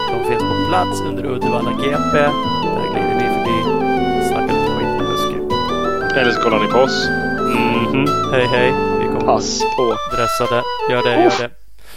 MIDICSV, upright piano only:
0, 0, Header, 1, 2, 480
1, 0, Start_track
1, 0, Key_signature, 1, "major"
1, 0, Tempo, 340329
1, 564, Time_signature, 6, 3, 24, 8
1, 16040, End_track
2, 0, Start_track
2, 0, Title_t, "Upright piano"
2, 0, Program_c, 0, 0
2, 0, Note_on_c, 0, 38, 64
2, 0, Note_on_c, 0, 50, 75
2, 105, Note_on_c, 0, 66, 63
2, 328, Note_off_c, 0, 66, 0
2, 334, Note_on_c, 0, 69, 55
2, 503, Note_off_c, 0, 38, 0
2, 516, Note_off_c, 0, 50, 0
2, 556, Note_on_c, 0, 43, 68
2, 557, Note_off_c, 0, 69, 0
2, 561, Note_on_c, 0, 31, 61
2, 826, Note_on_c, 0, 50, 57
2, 1049, Note_off_c, 0, 50, 0
2, 1053, Note_on_c, 0, 59, 55
2, 1276, Note_off_c, 0, 59, 0
2, 1285, Note_on_c, 0, 67, 60
2, 1541, Note_off_c, 0, 67, 0
2, 1554, Note_on_c, 0, 62, 51
2, 1772, Note_off_c, 0, 62, 0
2, 1786, Note_on_c, 0, 67, 56
2, 1946, Note_off_c, 0, 31, 0
2, 1957, Note_off_c, 0, 43, 0
2, 2002, Note_off_c, 0, 67, 0
2, 2003, Note_on_c, 0, 45, 68
2, 2004, Note_on_c, 0, 33, 55
2, 2267, Note_on_c, 0, 57, 51
2, 2270, Note_on_c, 0, 60, 52
2, 2276, Note_on_c, 0, 64, 62
2, 2475, Note_off_c, 0, 57, 0
2, 2481, Note_off_c, 0, 45, 0
2, 2482, Note_off_c, 0, 60, 0
2, 2487, Note_off_c, 0, 64, 0
2, 2497, Note_on_c, 0, 57, 47
2, 2503, Note_on_c, 0, 60, 41
2, 2508, Note_on_c, 0, 64, 57
2, 2733, Note_on_c, 0, 40, 71
2, 2890, Note_off_c, 0, 57, 0
2, 2894, Note_off_c, 0, 60, 0
2, 2897, Note_off_c, 0, 64, 0
2, 2988, Note_on_c, 0, 57, 51
2, 2993, Note_on_c, 0, 60, 48
2, 2999, Note_on_c, 0, 64, 63
2, 3189, Note_off_c, 0, 57, 0
2, 3196, Note_off_c, 0, 60, 0
2, 3199, Note_off_c, 0, 64, 0
2, 3206, Note_off_c, 0, 40, 0
2, 3210, Note_on_c, 0, 57, 51
2, 3217, Note_on_c, 0, 60, 43
2, 3221, Note_on_c, 0, 64, 56
2, 3387, Note_off_c, 0, 33, 0
2, 3395, Note_off_c, 0, 57, 0
2, 3399, Note_off_c, 0, 60, 0
2, 3401, Note_off_c, 0, 64, 0
2, 3449, Note_on_c, 0, 28, 61
2, 3451, Note_on_c, 0, 40, 66
2, 3707, Note_on_c, 0, 55, 52
2, 3712, Note_on_c, 0, 59, 46
2, 3720, Note_on_c, 0, 64, 66
2, 3914, Note_off_c, 0, 55, 0
2, 3919, Note_off_c, 0, 59, 0
2, 3925, Note_off_c, 0, 40, 0
2, 3926, Note_off_c, 0, 64, 0
2, 3935, Note_on_c, 0, 55, 46
2, 3940, Note_on_c, 0, 59, 48
2, 3947, Note_on_c, 0, 64, 52
2, 4168, Note_on_c, 0, 35, 75
2, 4329, Note_off_c, 0, 55, 0
2, 4332, Note_off_c, 0, 59, 0
2, 4336, Note_off_c, 0, 64, 0
2, 4425, Note_on_c, 0, 55, 49
2, 4427, Note_on_c, 0, 59, 48
2, 4432, Note_on_c, 0, 64, 57
2, 4626, Note_off_c, 0, 55, 0
2, 4632, Note_off_c, 0, 59, 0
2, 4639, Note_off_c, 0, 64, 0
2, 4643, Note_off_c, 0, 35, 0
2, 4648, Note_on_c, 0, 55, 51
2, 4653, Note_on_c, 0, 59, 44
2, 4660, Note_on_c, 0, 64, 63
2, 4830, Note_off_c, 0, 28, 0
2, 4833, Note_off_c, 0, 55, 0
2, 4836, Note_off_c, 0, 59, 0
2, 4841, Note_off_c, 0, 64, 0
2, 4873, Note_on_c, 0, 28, 67
2, 4875, Note_on_c, 0, 40, 71
2, 5136, Note_on_c, 0, 57, 61
2, 5141, Note_on_c, 0, 60, 52
2, 5150, Note_on_c, 0, 67, 57
2, 5336, Note_off_c, 0, 57, 0
2, 5343, Note_off_c, 0, 60, 0
2, 5349, Note_off_c, 0, 67, 0
2, 5356, Note_off_c, 0, 40, 0
2, 5357, Note_on_c, 0, 57, 56
2, 5364, Note_on_c, 0, 60, 54
2, 5370, Note_on_c, 0, 67, 62
2, 5594, Note_on_c, 0, 40, 62
2, 5758, Note_off_c, 0, 57, 0
2, 5762, Note_off_c, 0, 60, 0
2, 5766, Note_off_c, 0, 67, 0
2, 5854, Note_on_c, 0, 57, 53
2, 5861, Note_on_c, 0, 60, 42
2, 5868, Note_on_c, 0, 67, 57
2, 6062, Note_off_c, 0, 57, 0
2, 6066, Note_off_c, 0, 60, 0
2, 6070, Note_off_c, 0, 67, 0
2, 6076, Note_off_c, 0, 40, 0
2, 6083, Note_on_c, 0, 57, 56
2, 6087, Note_on_c, 0, 60, 54
2, 6091, Note_on_c, 0, 67, 61
2, 6262, Note_off_c, 0, 28, 0
2, 6270, Note_off_c, 0, 57, 0
2, 6273, Note_off_c, 0, 60, 0
2, 6275, Note_off_c, 0, 67, 0
2, 6321, Note_on_c, 0, 38, 77
2, 6322, Note_on_c, 0, 26, 71
2, 6574, Note_on_c, 0, 57, 51
2, 6585, Note_on_c, 0, 62, 42
2, 6585, Note_on_c, 0, 66, 65
2, 6791, Note_off_c, 0, 57, 0
2, 6796, Note_off_c, 0, 62, 0
2, 6798, Note_off_c, 0, 66, 0
2, 6800, Note_off_c, 0, 38, 0
2, 6812, Note_on_c, 0, 57, 47
2, 6817, Note_on_c, 0, 62, 44
2, 6819, Note_on_c, 0, 66, 50
2, 7037, Note_on_c, 0, 33, 66
2, 7207, Note_off_c, 0, 57, 0
2, 7211, Note_off_c, 0, 62, 0
2, 7212, Note_off_c, 0, 66, 0
2, 7300, Note_on_c, 0, 57, 49
2, 7307, Note_on_c, 0, 62, 47
2, 7310, Note_on_c, 0, 66, 48
2, 7507, Note_off_c, 0, 57, 0
2, 7514, Note_off_c, 0, 62, 0
2, 7518, Note_off_c, 0, 33, 0
2, 7522, Note_off_c, 0, 66, 0
2, 7528, Note_on_c, 0, 57, 51
2, 7535, Note_on_c, 0, 62, 45
2, 7544, Note_on_c, 0, 66, 55
2, 7707, Note_off_c, 0, 26, 0
2, 7714, Note_off_c, 0, 57, 0
2, 7718, Note_off_c, 0, 62, 0
2, 7723, Note_off_c, 0, 66, 0
2, 7764, Note_on_c, 0, 28, 63
2, 7768, Note_on_c, 0, 40, 77
2, 8022, Note_on_c, 0, 59, 49
2, 8027, Note_on_c, 0, 64, 49
2, 8034, Note_on_c, 0, 67, 58
2, 8223, Note_off_c, 0, 59, 0
2, 8227, Note_off_c, 0, 64, 0
2, 8234, Note_off_c, 0, 67, 0
2, 8244, Note_off_c, 0, 40, 0
2, 8244, Note_on_c, 0, 59, 50
2, 8248, Note_on_c, 0, 64, 47
2, 8255, Note_on_c, 0, 67, 58
2, 8482, Note_on_c, 0, 35, 69
2, 8643, Note_off_c, 0, 59, 0
2, 8646, Note_off_c, 0, 64, 0
2, 8650, Note_off_c, 0, 67, 0
2, 8735, Note_on_c, 0, 59, 50
2, 8743, Note_on_c, 0, 64, 51
2, 8747, Note_on_c, 0, 67, 62
2, 8947, Note_off_c, 0, 59, 0
2, 8955, Note_off_c, 0, 64, 0
2, 8959, Note_off_c, 0, 67, 0
2, 8961, Note_off_c, 0, 35, 0
2, 8968, Note_on_c, 0, 59, 50
2, 8977, Note_on_c, 0, 64, 47
2, 8980, Note_on_c, 0, 67, 50
2, 9149, Note_off_c, 0, 28, 0
2, 9154, Note_off_c, 0, 59, 0
2, 9159, Note_off_c, 0, 64, 0
2, 9162, Note_off_c, 0, 67, 0
2, 9200, Note_on_c, 0, 33, 67
2, 9200, Note_on_c, 0, 45, 66
2, 9460, Note_on_c, 0, 57, 49
2, 9466, Note_on_c, 0, 60, 52
2, 9469, Note_on_c, 0, 67, 59
2, 9662, Note_off_c, 0, 57, 0
2, 9671, Note_off_c, 0, 60, 0
2, 9677, Note_off_c, 0, 67, 0
2, 9680, Note_off_c, 0, 45, 0
2, 9683, Note_on_c, 0, 57, 56
2, 9692, Note_on_c, 0, 60, 54
2, 9699, Note_on_c, 0, 67, 62
2, 9920, Note_on_c, 0, 40, 71
2, 10083, Note_off_c, 0, 57, 0
2, 10088, Note_off_c, 0, 60, 0
2, 10092, Note_off_c, 0, 67, 0
2, 10175, Note_on_c, 0, 57, 50
2, 10183, Note_on_c, 0, 60, 50
2, 10186, Note_on_c, 0, 67, 51
2, 10386, Note_off_c, 0, 57, 0
2, 10393, Note_off_c, 0, 60, 0
2, 10396, Note_off_c, 0, 67, 0
2, 10401, Note_off_c, 0, 40, 0
2, 10407, Note_on_c, 0, 57, 58
2, 10414, Note_on_c, 0, 60, 47
2, 10417, Note_on_c, 0, 67, 62
2, 10588, Note_off_c, 0, 33, 0
2, 10594, Note_off_c, 0, 57, 0
2, 10598, Note_off_c, 0, 60, 0
2, 10600, Note_off_c, 0, 67, 0
2, 10631, Note_on_c, 0, 26, 65
2, 10631, Note_on_c, 0, 38, 72
2, 10896, Note_on_c, 0, 57, 52
2, 10905, Note_on_c, 0, 62, 50
2, 10909, Note_on_c, 0, 66, 63
2, 11101, Note_off_c, 0, 57, 0
2, 11103, Note_off_c, 0, 62, 0
2, 11110, Note_off_c, 0, 66, 0
2, 11117, Note_off_c, 0, 38, 0
2, 11122, Note_on_c, 0, 57, 60
2, 11124, Note_on_c, 0, 62, 45
2, 11131, Note_on_c, 0, 66, 52
2, 11354, Note_on_c, 0, 33, 68
2, 11523, Note_off_c, 0, 57, 0
2, 11524, Note_off_c, 0, 62, 0
2, 11528, Note_off_c, 0, 66, 0
2, 11622, Note_on_c, 0, 57, 51
2, 11629, Note_on_c, 0, 62, 54
2, 11636, Note_on_c, 0, 66, 66
2, 11831, Note_off_c, 0, 57, 0
2, 11838, Note_off_c, 0, 33, 0
2, 11838, Note_off_c, 0, 62, 0
2, 11842, Note_off_c, 0, 66, 0
2, 11852, Note_on_c, 0, 57, 45
2, 11859, Note_on_c, 0, 62, 54
2, 11864, Note_on_c, 0, 66, 51
2, 12024, Note_off_c, 0, 26, 0
2, 12038, Note_off_c, 0, 57, 0
2, 12042, Note_off_c, 0, 62, 0
2, 12045, Note_off_c, 0, 66, 0
2, 12085, Note_on_c, 0, 31, 57
2, 12085, Note_on_c, 0, 43, 70
2, 12347, Note_on_c, 0, 57, 50
2, 12350, Note_on_c, 0, 59, 47
2, 12356, Note_on_c, 0, 67, 53
2, 12551, Note_off_c, 0, 57, 0
2, 12561, Note_off_c, 0, 59, 0
2, 12564, Note_off_c, 0, 43, 0
2, 12564, Note_off_c, 0, 67, 0
2, 12572, Note_on_c, 0, 57, 55
2, 12582, Note_on_c, 0, 59, 46
2, 12585, Note_on_c, 0, 67, 56
2, 12802, Note_on_c, 0, 38, 77
2, 12970, Note_off_c, 0, 57, 0
2, 12975, Note_off_c, 0, 59, 0
2, 12977, Note_off_c, 0, 67, 0
2, 13060, Note_on_c, 0, 57, 53
2, 13062, Note_on_c, 0, 59, 43
2, 13071, Note_on_c, 0, 67, 56
2, 13266, Note_off_c, 0, 57, 0
2, 13269, Note_off_c, 0, 59, 0
2, 13276, Note_off_c, 0, 67, 0
2, 13283, Note_off_c, 0, 38, 0
2, 13287, Note_on_c, 0, 57, 49
2, 13290, Note_on_c, 0, 59, 42
2, 13298, Note_on_c, 0, 67, 49
2, 13471, Note_off_c, 0, 31, 0
2, 13475, Note_off_c, 0, 57, 0
2, 13477, Note_off_c, 0, 59, 0
2, 13481, Note_off_c, 0, 67, 0
2, 16040, End_track
0, 0, End_of_file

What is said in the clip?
De finns på plats under Uddevalla GP. Där glider ni förbi. Snacka lite skit med Husky. Eller så kollar ni på oss. Mhm. Hej hej, vi kommer Pass på. dressade. Gör det, gör det.